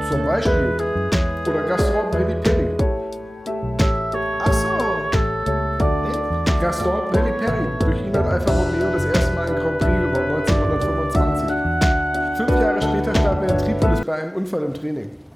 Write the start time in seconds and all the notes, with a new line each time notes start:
Already playing: A3 D4 A4 B4 D5
0.12 D2 A3 D4 C#5, closed hi-hat
0.45 E2 E3 G#3 E4 B4, kick, closed hi-hat
0.79 G#3 E4 G#4 B4, closed hi-hat
0.95 F#2
1.12 E2 G#3 E4 G#4 C#5, kick, snare, clap, closed hi-hat
1.45 G#3 E4 B4, closed hi-hat
1.79 G#3 E4 D5, kick, closed hi-hat
2.12 E2 G#3 E4 B4, closed hi-hat
2.45 E2 G#3 E4 B4, kick, snare, clap, closed hi-hat
2.79 A1 A2 A3 G4 C#5, kick, closed hi-hat
3.13 closed hi-hat
3.46 A3 G4 E5, closed hi-hat
3.63 B1
3.79 A1 A3 G4 C#5 E5, kick, snare, clap, closed hi-hat
4.12 A3 G4 A4 C#5, closed hi-hat
4.46 A1 A3 G4 C#5, kick, closed hi-hat
4.80 A3 G4 A4, closed hi-hat
5.13 A1 A3 G4 A4, kick, snare, clap, closed hi-hat
5.46 C#2 A3 G4 C#5, closed hi-hat
5.80 D2 D3 A3 F#4 D5, kick, closed hi-hat
6.13 A3 F#4 D5, closed hi-hat
6.30 E2
6.47 D2 A3 F#4 D5 E5, kick, snare, clap, closed hi-hat
6.80 A3 F#4 D5, closed hi-hat, floor tom
7.14 A1 A2 B3 A4 C#5, kick, closed hi-hat, high tom
7.47 A1 B3 A4 E5, closed hi-hat, mid tom
7.64 mid tom
7.81 A1 B3 A4 B4, kick, closed hi-hat, mid tom
8.14 F#1 B3 A4 E5, closed hi-hat, floor tom
8.31 floor tom
8.47 E1 E3 D4 G4 B4 E5, kick, closed hi-hat, crash
8.81 D4 G4 E5, closed hi-hat
8.98 F#1
9.14 E1 D4 G4 E5, kick, snare, clap, closed hi-hat
9.47 D4 G4 B4, closed hi-hat
9.81 E1 D4 G4 E5, kick, closed hi-hat
10.14 D4 G4 C#5, closed hi-hat
10.48 G1 D4 G4 D5, kick, snare, clap, closed hi-hat
10.65 floor tom
10.81 C#2 D4 G4 D5, closed hi-hat, floor tom
11.15 D2 D3 D4 F#4 E5, kick, closed hi-hat
11.48 D4 F#4 E5 F#5, closed hi-hat
11.65 E2
11.81 D2 D4 F#4 E5, kick, snare, clap, closed hi-hat
12.14 D4 F#4 E5, closed hi-hat
12.48 D4 F#4 B4, kick, closed hi-hat
12.81 D2 D4 F#4 A4, closed hi-hat
13.15 D2 D4 F#4 E5, kick, snare, clap, closed hi-hat
13.32 floor tom
13.48 G1 D4 F#4 C#5, closed hi-hat, floor tom
13.82 A1 A2 B3 A4 B4 E5, kick, closed hi-hat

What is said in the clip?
Zum Beispiel. Oder Gaston Brilli Perry. Ach so. Wen? Gaston Brilli Perry. Durch ihn hat Alfa Romeo das erste Mal einen Grand Prix gewonnen, 1925. Fünf Jahre später starb er in Tripolis bei einem Unfall im Training.